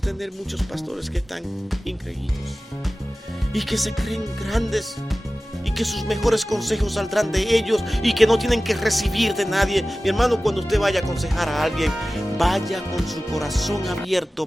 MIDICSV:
0, 0, Header, 1, 6, 480
1, 0, Start_track
1, 0, Key_signature, -4, "major"
1, 0, Tempo, 563380
1, 27, Time_signature, 4, 2, 24, 8
1, 11968, End_track
2, 0, Start_track
2, 0, Title_t, "String section"
2, 0, Program_c, 0, 48
2, 1941, Note_on_c, 0, 61, 69
2, 1943, Note_on_c, 0, 73, 75
2, 4797, Note_off_c, 0, 61, 0
2, 4797, Note_off_c, 0, 73, 0
2, 4838, Note_on_c, 0, 80, 90
2, 4839, Note_on_c, 0, 68, 85
2, 5779, Note_off_c, 0, 68, 0
2, 5779, Note_off_c, 0, 80, 0
2, 5803, Note_on_c, 0, 67, 77
2, 5804, Note_on_c, 0, 79, 81
2, 8886, Note_off_c, 0, 67, 0
2, 8887, Note_off_c, 0, 79, 0
2, 8911, Note_on_c, 0, 77, 89
2, 8914, Note_on_c, 0, 65, 88
2, 9617, Note_off_c, 0, 77, 0
2, 9619, Note_off_c, 0, 65, 0
2, 9630, Note_on_c, 0, 75, 84
2, 9632, Note_on_c, 0, 60, 81
2, 9633, Note_on_c, 0, 70, 79
2, 11968, Note_off_c, 0, 60, 0
2, 11968, Note_off_c, 0, 70, 0
2, 11968, Note_off_c, 0, 75, 0
2, 11968, End_track
3, 0, Start_track
3, 0, Title_t, "Horn section"
3, 0, Program_c, 1, 61
3, 9875, Note_on_c, 1, 53, 91
3, 9875, Note_on_c, 1, 63, 85
3, 9875, Note_on_c, 1, 72, 103
3, 9970, Note_off_c, 1, 53, 0
3, 9970, Note_off_c, 1, 63, 0
3, 9970, Note_off_c, 1, 72, 0
3, 9990, Note_on_c, 1, 60, 83
3, 9990, Note_on_c, 1, 75, 95
3, 9992, Note_on_c, 1, 70, 84
3, 10087, Note_off_c, 1, 60, 0
3, 10087, Note_off_c, 1, 75, 0
3, 10088, Note_off_c, 1, 70, 0
3, 10115, Note_on_c, 1, 53, 102
3, 10115, Note_on_c, 1, 70, 117
3, 10116, Note_on_c, 1, 63, 107
3, 10305, Note_off_c, 1, 53, 0
3, 10305, Note_off_c, 1, 70, 0
3, 10306, Note_off_c, 1, 63, 0
3, 11968, End_track
4, 0, Start_track
4, 0, Title_t, "French horn section"
4, 0, Program_c, 2, 60
4, 5800, Note_on_c, 2, 51, 78
4, 5801, Note_on_c, 2, 61, 69
4, 5803, Note_on_c, 2, 55, 72
4, 5804, Note_on_c, 2, 65, 87
4, 9603, Note_off_c, 2, 51, 0
4, 9603, Note_off_c, 2, 61, 0
4, 9604, Note_off_c, 2, 55, 0
4, 9605, Note_off_c, 2, 65, 0
4, 9639, Note_on_c, 2, 58, 74
4, 9640, Note_on_c, 2, 46, 88
4, 9641, Note_on_c, 2, 56, 74
4, 9641, Note_on_c, 2, 65, 78
4, 11529, Note_off_c, 2, 58, 0
4, 11547, Note_on_c, 2, 60, 68
4, 11968, Note_off_c, 2, 46, 0
4, 11968, Note_off_c, 2, 56, 0
4, 11968, Note_off_c, 2, 60, 0
4, 11968, Note_off_c, 2, 65, 0
4, 11968, End_track
5, 0, Start_track
5, 0, Title_t, "Fingered electric bass"
5, 0, Program_c, 3, 33
5, 27, Note_on_c, 3, 39, 107
5, 119, Note_off_c, 3, 39, 0
5, 388, Note_on_c, 3, 39, 83
5, 480, Note_off_c, 3, 39, 0
5, 626, Note_on_c, 3, 51, 102
5, 719, Note_off_c, 3, 51, 0
5, 868, Note_on_c, 3, 39, 77
5, 960, Note_off_c, 3, 39, 0
5, 1228, Note_on_c, 3, 43, 88
5, 1412, Note_off_c, 3, 43, 0
5, 1588, Note_on_c, 3, 34, 90
5, 1681, Note_off_c, 3, 34, 0
5, 1710, Note_on_c, 3, 35, 80
5, 1802, Note_off_c, 3, 35, 0
5, 1831, Note_on_c, 3, 36, 82
5, 1922, Note_off_c, 3, 36, 0
5, 1951, Note_on_c, 3, 37, 104
5, 2135, Note_off_c, 3, 37, 0
5, 2314, Note_on_c, 3, 49, 78
5, 2405, Note_off_c, 3, 49, 0
5, 2558, Note_on_c, 3, 37, 88
5, 2647, Note_off_c, 3, 37, 0
5, 2794, Note_on_c, 3, 41, 80
5, 2885, Note_off_c, 3, 41, 0
5, 2913, Note_on_c, 3, 37, 80
5, 3097, Note_off_c, 3, 37, 0
5, 3153, Note_on_c, 3, 36, 86
5, 3337, Note_off_c, 3, 36, 0
5, 3390, Note_on_c, 3, 39, 84
5, 3575, Note_off_c, 3, 39, 0
5, 3633, Note_on_c, 3, 36, 76
5, 3817, Note_off_c, 3, 36, 0
5, 3875, Note_on_c, 3, 37, 95
5, 4059, Note_off_c, 3, 37, 0
5, 4235, Note_on_c, 3, 49, 89
5, 4326, Note_off_c, 3, 49, 0
5, 4471, Note_on_c, 3, 37, 97
5, 4565, Note_off_c, 3, 37, 0
5, 4714, Note_on_c, 3, 41, 81
5, 4806, Note_off_c, 3, 41, 0
5, 4835, Note_on_c, 3, 39, 88
5, 5019, Note_off_c, 3, 39, 0
5, 5078, Note_on_c, 3, 37, 90
5, 5261, Note_off_c, 3, 37, 0
5, 5314, Note_on_c, 3, 49, 90
5, 5407, Note_off_c, 3, 49, 0
5, 5555, Note_on_c, 3, 46, 83
5, 5648, Note_off_c, 3, 46, 0
5, 5675, Note_on_c, 3, 38, 85
5, 5768, Note_off_c, 3, 38, 0
5, 5798, Note_on_c, 3, 39, 95
5, 5981, Note_off_c, 3, 39, 0
5, 6153, Note_on_c, 3, 51, 84
5, 6247, Note_off_c, 3, 51, 0
5, 6391, Note_on_c, 3, 39, 95
5, 6486, Note_off_c, 3, 39, 0
5, 6631, Note_on_c, 3, 41, 100
5, 6726, Note_off_c, 3, 41, 0
5, 6757, Note_on_c, 3, 39, 73
5, 6942, Note_off_c, 3, 39, 0
5, 6997, Note_on_c, 3, 37, 100
5, 7181, Note_off_c, 3, 37, 0
5, 7234, Note_on_c, 3, 41, 94
5, 7475, Note_off_c, 3, 41, 0
5, 7475, Note_on_c, 3, 38, 91
5, 7661, Note_off_c, 3, 38, 0
5, 7715, Note_on_c, 3, 39, 103
5, 7900, Note_off_c, 3, 39, 0
5, 8075, Note_on_c, 3, 51, 76
5, 8168, Note_off_c, 3, 51, 0
5, 8315, Note_on_c, 3, 39, 100
5, 8408, Note_off_c, 3, 39, 0
5, 8555, Note_on_c, 3, 43, 90
5, 8677, Note_off_c, 3, 43, 0
5, 8677, Note_on_c, 3, 41, 96
5, 8861, Note_off_c, 3, 41, 0
5, 8914, Note_on_c, 3, 39, 89
5, 9098, Note_off_c, 3, 39, 0
5, 9153, Note_on_c, 3, 51, 91
5, 9246, Note_off_c, 3, 51, 0
5, 9397, Note_on_c, 3, 48, 96
5, 9488, Note_off_c, 3, 48, 0
5, 9515, Note_on_c, 3, 31, 93
5, 9607, Note_off_c, 3, 31, 0
5, 9638, Note_on_c, 3, 32, 120
5, 9912, Note_off_c, 3, 32, 0
5, 9991, Note_on_c, 3, 34, 90
5, 10084, Note_off_c, 3, 34, 0
5, 10234, Note_on_c, 3, 32, 105
5, 10325, Note_off_c, 3, 32, 0
5, 10352, Note_on_c, 3, 44, 118
5, 10535, Note_off_c, 3, 44, 0
5, 10594, Note_on_c, 3, 44, 110
5, 10776, Note_off_c, 3, 44, 0
5, 10952, Note_on_c, 3, 41, 85
5, 11042, Note_off_c, 3, 41, 0
5, 11068, Note_on_c, 3, 44, 101
5, 11160, Note_off_c, 3, 44, 0
5, 11312, Note_on_c, 3, 39, 88
5, 11401, Note_off_c, 3, 39, 0
5, 11429, Note_on_c, 3, 31, 88
5, 11520, Note_off_c, 3, 31, 0
5, 11548, Note_on_c, 3, 32, 109
5, 11904, Note_off_c, 3, 32, 0
5, 11904, Note_on_c, 3, 34, 84
5, 11968, Note_off_c, 3, 34, 0
5, 11968, End_track
6, 0, Start_track
6, 0, Title_t, "Drums"
6, 24, Note_on_c, 9, 42, 68
6, 26, Note_on_c, 9, 36, 103
6, 109, Note_off_c, 9, 42, 0
6, 112, Note_off_c, 9, 36, 0
6, 270, Note_on_c, 9, 46, 65
6, 356, Note_off_c, 9, 46, 0
6, 379, Note_on_c, 9, 42, 49
6, 465, Note_off_c, 9, 42, 0
6, 504, Note_on_c, 9, 42, 56
6, 505, Note_on_c, 9, 36, 109
6, 509, Note_on_c, 9, 39, 86
6, 517, Note_on_c, 9, 38, 97
6, 589, Note_off_c, 9, 42, 0
6, 590, Note_off_c, 9, 36, 0
6, 594, Note_off_c, 9, 39, 0
6, 602, Note_off_c, 9, 38, 0
6, 755, Note_on_c, 9, 46, 54
6, 840, Note_off_c, 9, 46, 0
6, 866, Note_on_c, 9, 42, 40
6, 951, Note_off_c, 9, 42, 0
6, 984, Note_on_c, 9, 42, 59
6, 989, Note_on_c, 9, 36, 91
6, 1069, Note_off_c, 9, 42, 0
6, 1074, Note_off_c, 9, 36, 0
6, 1222, Note_on_c, 9, 46, 50
6, 1307, Note_off_c, 9, 46, 0
6, 1351, Note_on_c, 9, 42, 50
6, 1436, Note_off_c, 9, 42, 0
6, 1463, Note_on_c, 9, 39, 83
6, 1466, Note_on_c, 9, 36, 96
6, 1466, Note_on_c, 9, 42, 57
6, 1471, Note_on_c, 9, 38, 105
6, 1548, Note_off_c, 9, 39, 0
6, 1551, Note_off_c, 9, 36, 0
6, 1552, Note_off_c, 9, 42, 0
6, 1556, Note_off_c, 9, 38, 0
6, 1706, Note_on_c, 9, 46, 62
6, 1791, Note_off_c, 9, 46, 0
6, 1825, Note_on_c, 9, 42, 48
6, 1910, Note_off_c, 9, 42, 0
6, 1950, Note_on_c, 9, 36, 117
6, 1951, Note_on_c, 9, 49, 97
6, 2036, Note_off_c, 9, 36, 0
6, 2036, Note_off_c, 9, 49, 0
6, 2066, Note_on_c, 9, 42, 43
6, 2151, Note_off_c, 9, 42, 0
6, 2196, Note_on_c, 9, 46, 59
6, 2281, Note_off_c, 9, 46, 0
6, 2302, Note_on_c, 9, 42, 49
6, 2387, Note_off_c, 9, 42, 0
6, 2425, Note_on_c, 9, 42, 60
6, 2428, Note_on_c, 9, 36, 106
6, 2430, Note_on_c, 9, 39, 83
6, 2437, Note_on_c, 9, 38, 98
6, 2510, Note_off_c, 9, 42, 0
6, 2513, Note_off_c, 9, 36, 0
6, 2515, Note_off_c, 9, 39, 0
6, 2523, Note_off_c, 9, 38, 0
6, 2551, Note_on_c, 9, 42, 45
6, 2637, Note_off_c, 9, 42, 0
6, 2680, Note_on_c, 9, 46, 55
6, 2765, Note_off_c, 9, 46, 0
6, 2790, Note_on_c, 9, 42, 41
6, 2876, Note_off_c, 9, 42, 0
6, 2910, Note_on_c, 9, 42, 59
6, 2913, Note_on_c, 9, 36, 102
6, 2995, Note_off_c, 9, 42, 0
6, 2998, Note_off_c, 9, 36, 0
6, 3036, Note_on_c, 9, 42, 46
6, 3121, Note_off_c, 9, 42, 0
6, 3144, Note_on_c, 9, 46, 46
6, 3229, Note_off_c, 9, 46, 0
6, 3274, Note_on_c, 9, 42, 48
6, 3359, Note_off_c, 9, 42, 0
6, 3389, Note_on_c, 9, 39, 82
6, 3390, Note_on_c, 9, 36, 94
6, 3392, Note_on_c, 9, 42, 62
6, 3396, Note_on_c, 9, 38, 97
6, 3474, Note_off_c, 9, 39, 0
6, 3475, Note_off_c, 9, 36, 0
6, 3477, Note_off_c, 9, 42, 0
6, 3482, Note_off_c, 9, 38, 0
6, 3503, Note_on_c, 9, 42, 39
6, 3589, Note_off_c, 9, 42, 0
6, 3630, Note_on_c, 9, 46, 66
6, 3715, Note_off_c, 9, 46, 0
6, 3748, Note_on_c, 9, 42, 50
6, 3833, Note_off_c, 9, 42, 0
6, 3873, Note_on_c, 9, 42, 69
6, 3874, Note_on_c, 9, 36, 116
6, 3958, Note_off_c, 9, 42, 0
6, 3959, Note_off_c, 9, 36, 0
6, 3987, Note_on_c, 9, 42, 46
6, 4072, Note_off_c, 9, 42, 0
6, 4119, Note_on_c, 9, 46, 57
6, 4204, Note_off_c, 9, 46, 0
6, 4226, Note_on_c, 9, 42, 50
6, 4311, Note_off_c, 9, 42, 0
6, 4349, Note_on_c, 9, 42, 60
6, 4352, Note_on_c, 9, 36, 105
6, 4354, Note_on_c, 9, 39, 82
6, 4362, Note_on_c, 9, 38, 103
6, 4434, Note_off_c, 9, 42, 0
6, 4437, Note_off_c, 9, 36, 0
6, 4439, Note_off_c, 9, 39, 0
6, 4447, Note_off_c, 9, 38, 0
6, 4472, Note_on_c, 9, 42, 49
6, 4558, Note_off_c, 9, 42, 0
6, 4601, Note_on_c, 9, 46, 57
6, 4686, Note_off_c, 9, 46, 0
6, 4713, Note_on_c, 9, 42, 45
6, 4721, Note_on_c, 9, 38, 33
6, 4798, Note_off_c, 9, 42, 0
6, 4806, Note_off_c, 9, 38, 0
6, 4828, Note_on_c, 9, 42, 59
6, 4835, Note_on_c, 9, 36, 94
6, 4913, Note_off_c, 9, 42, 0
6, 4921, Note_off_c, 9, 36, 0
6, 4956, Note_on_c, 9, 42, 48
6, 5042, Note_off_c, 9, 42, 0
6, 5066, Note_on_c, 9, 46, 46
6, 5151, Note_off_c, 9, 46, 0
6, 5197, Note_on_c, 9, 42, 51
6, 5282, Note_off_c, 9, 42, 0
6, 5311, Note_on_c, 9, 39, 80
6, 5313, Note_on_c, 9, 36, 100
6, 5314, Note_on_c, 9, 42, 57
6, 5319, Note_on_c, 9, 38, 102
6, 5396, Note_off_c, 9, 39, 0
6, 5398, Note_off_c, 9, 36, 0
6, 5399, Note_off_c, 9, 42, 0
6, 5404, Note_off_c, 9, 38, 0
6, 5428, Note_on_c, 9, 42, 39
6, 5513, Note_off_c, 9, 42, 0
6, 5552, Note_on_c, 9, 46, 67
6, 5637, Note_off_c, 9, 46, 0
6, 5672, Note_on_c, 9, 42, 49
6, 5757, Note_off_c, 9, 42, 0
6, 5795, Note_on_c, 9, 42, 67
6, 5796, Note_on_c, 9, 36, 119
6, 5881, Note_off_c, 9, 42, 0
6, 5882, Note_off_c, 9, 36, 0
6, 5911, Note_on_c, 9, 42, 44
6, 5997, Note_off_c, 9, 42, 0
6, 6041, Note_on_c, 9, 46, 65
6, 6126, Note_off_c, 9, 46, 0
6, 6149, Note_on_c, 9, 42, 44
6, 6234, Note_off_c, 9, 42, 0
6, 6272, Note_on_c, 9, 42, 68
6, 6274, Note_on_c, 9, 36, 108
6, 6277, Note_on_c, 9, 39, 81
6, 6285, Note_on_c, 9, 38, 106
6, 6357, Note_off_c, 9, 42, 0
6, 6359, Note_off_c, 9, 36, 0
6, 6362, Note_off_c, 9, 39, 0
6, 6370, Note_off_c, 9, 38, 0
6, 6397, Note_on_c, 9, 42, 49
6, 6482, Note_off_c, 9, 42, 0
6, 6523, Note_on_c, 9, 46, 54
6, 6608, Note_off_c, 9, 46, 0
6, 6637, Note_on_c, 9, 42, 48
6, 6722, Note_off_c, 9, 42, 0
6, 6751, Note_on_c, 9, 42, 61
6, 6757, Note_on_c, 9, 36, 99
6, 6836, Note_off_c, 9, 42, 0
6, 6843, Note_off_c, 9, 36, 0
6, 6880, Note_on_c, 9, 42, 46
6, 6965, Note_off_c, 9, 42, 0
6, 6989, Note_on_c, 9, 46, 49
6, 7074, Note_off_c, 9, 46, 0
6, 7118, Note_on_c, 9, 42, 46
6, 7203, Note_off_c, 9, 42, 0
6, 7232, Note_on_c, 9, 39, 82
6, 7234, Note_on_c, 9, 36, 107
6, 7235, Note_on_c, 9, 42, 60
6, 7239, Note_on_c, 9, 38, 101
6, 7317, Note_off_c, 9, 39, 0
6, 7319, Note_off_c, 9, 36, 0
6, 7320, Note_off_c, 9, 42, 0
6, 7325, Note_off_c, 9, 38, 0
6, 7349, Note_on_c, 9, 42, 45
6, 7434, Note_off_c, 9, 42, 0
6, 7473, Note_on_c, 9, 46, 66
6, 7558, Note_off_c, 9, 46, 0
6, 7589, Note_on_c, 9, 42, 55
6, 7674, Note_off_c, 9, 42, 0
6, 7715, Note_on_c, 9, 36, 125
6, 7715, Note_on_c, 9, 42, 67
6, 7800, Note_off_c, 9, 42, 0
6, 7801, Note_off_c, 9, 36, 0
6, 7829, Note_on_c, 9, 42, 46
6, 7914, Note_off_c, 9, 42, 0
6, 7961, Note_on_c, 9, 46, 63
6, 8047, Note_off_c, 9, 46, 0
6, 8067, Note_on_c, 9, 42, 53
6, 8153, Note_off_c, 9, 42, 0
6, 8193, Note_on_c, 9, 42, 61
6, 8194, Note_on_c, 9, 36, 106
6, 8198, Note_on_c, 9, 39, 82
6, 8205, Note_on_c, 9, 38, 106
6, 8278, Note_off_c, 9, 42, 0
6, 8279, Note_off_c, 9, 36, 0
6, 8283, Note_off_c, 9, 39, 0
6, 8290, Note_off_c, 9, 38, 0
6, 8316, Note_on_c, 9, 42, 47
6, 8401, Note_off_c, 9, 42, 0
6, 8444, Note_on_c, 9, 46, 61
6, 8529, Note_off_c, 9, 46, 0
6, 8556, Note_on_c, 9, 42, 42
6, 8641, Note_off_c, 9, 42, 0
6, 8677, Note_on_c, 9, 36, 103
6, 8685, Note_on_c, 9, 38, 54
6, 8762, Note_off_c, 9, 36, 0
6, 8770, Note_off_c, 9, 38, 0
6, 8915, Note_on_c, 9, 48, 67
6, 9001, Note_off_c, 9, 48, 0
6, 9154, Note_on_c, 9, 36, 104
6, 9156, Note_on_c, 9, 47, 79
6, 9239, Note_off_c, 9, 36, 0
6, 9241, Note_off_c, 9, 47, 0
6, 9276, Note_on_c, 9, 45, 72
6, 9361, Note_off_c, 9, 45, 0
6, 9395, Note_on_c, 9, 43, 92
6, 9480, Note_off_c, 9, 43, 0
6, 9515, Note_on_c, 9, 43, 96
6, 9600, Note_off_c, 9, 43, 0
6, 9633, Note_on_c, 9, 54, 54
6, 9634, Note_on_c, 9, 49, 116
6, 9636, Note_on_c, 9, 36, 119
6, 9718, Note_off_c, 9, 54, 0
6, 9719, Note_off_c, 9, 49, 0
6, 9721, Note_off_c, 9, 36, 0
6, 9749, Note_on_c, 9, 42, 51
6, 9834, Note_off_c, 9, 42, 0
6, 9873, Note_on_c, 9, 54, 60
6, 9880, Note_on_c, 9, 46, 72
6, 9959, Note_off_c, 9, 54, 0
6, 9965, Note_off_c, 9, 46, 0
6, 9985, Note_on_c, 9, 42, 52
6, 10070, Note_off_c, 9, 42, 0
6, 10109, Note_on_c, 9, 42, 65
6, 10111, Note_on_c, 9, 36, 111
6, 10114, Note_on_c, 9, 39, 82
6, 10121, Note_on_c, 9, 38, 112
6, 10124, Note_on_c, 9, 54, 109
6, 10194, Note_off_c, 9, 42, 0
6, 10197, Note_off_c, 9, 36, 0
6, 10199, Note_off_c, 9, 39, 0
6, 10207, Note_off_c, 9, 38, 0
6, 10209, Note_off_c, 9, 54, 0
6, 10231, Note_on_c, 9, 42, 54
6, 10316, Note_off_c, 9, 42, 0
6, 10357, Note_on_c, 9, 46, 61
6, 10358, Note_on_c, 9, 54, 56
6, 10442, Note_off_c, 9, 46, 0
6, 10443, Note_off_c, 9, 54, 0
6, 10469, Note_on_c, 9, 42, 43
6, 10478, Note_on_c, 9, 38, 38
6, 10555, Note_off_c, 9, 42, 0
6, 10563, Note_off_c, 9, 38, 0
6, 10587, Note_on_c, 9, 42, 62
6, 10594, Note_on_c, 9, 36, 102
6, 10594, Note_on_c, 9, 54, 42
6, 10672, Note_off_c, 9, 42, 0
6, 10679, Note_off_c, 9, 36, 0
6, 10679, Note_off_c, 9, 54, 0
6, 10715, Note_on_c, 9, 42, 55
6, 10800, Note_off_c, 9, 42, 0
6, 10824, Note_on_c, 9, 46, 53
6, 10837, Note_on_c, 9, 54, 36
6, 10909, Note_off_c, 9, 46, 0
6, 10922, Note_off_c, 9, 54, 0
6, 10952, Note_on_c, 9, 42, 48
6, 11037, Note_off_c, 9, 42, 0
6, 11066, Note_on_c, 9, 39, 96
6, 11068, Note_on_c, 9, 36, 101
6, 11069, Note_on_c, 9, 42, 65
6, 11072, Note_on_c, 9, 54, 100
6, 11073, Note_on_c, 9, 38, 124
6, 11151, Note_off_c, 9, 39, 0
6, 11153, Note_off_c, 9, 36, 0
6, 11154, Note_off_c, 9, 42, 0
6, 11157, Note_off_c, 9, 54, 0
6, 11158, Note_off_c, 9, 38, 0
6, 11181, Note_on_c, 9, 42, 47
6, 11266, Note_off_c, 9, 42, 0
6, 11306, Note_on_c, 9, 46, 73
6, 11308, Note_on_c, 9, 54, 49
6, 11391, Note_off_c, 9, 46, 0
6, 11393, Note_off_c, 9, 54, 0
6, 11425, Note_on_c, 9, 42, 53
6, 11510, Note_off_c, 9, 42, 0
6, 11547, Note_on_c, 9, 54, 56
6, 11549, Note_on_c, 9, 36, 127
6, 11551, Note_on_c, 9, 42, 74
6, 11632, Note_off_c, 9, 54, 0
6, 11634, Note_off_c, 9, 36, 0
6, 11636, Note_off_c, 9, 42, 0
6, 11663, Note_on_c, 9, 42, 46
6, 11748, Note_off_c, 9, 42, 0
6, 11783, Note_on_c, 9, 54, 60
6, 11790, Note_on_c, 9, 46, 71
6, 11868, Note_off_c, 9, 54, 0
6, 11875, Note_off_c, 9, 46, 0
6, 11895, Note_on_c, 9, 42, 54
6, 11968, Note_off_c, 9, 42, 0
6, 11968, End_track
0, 0, End_of_file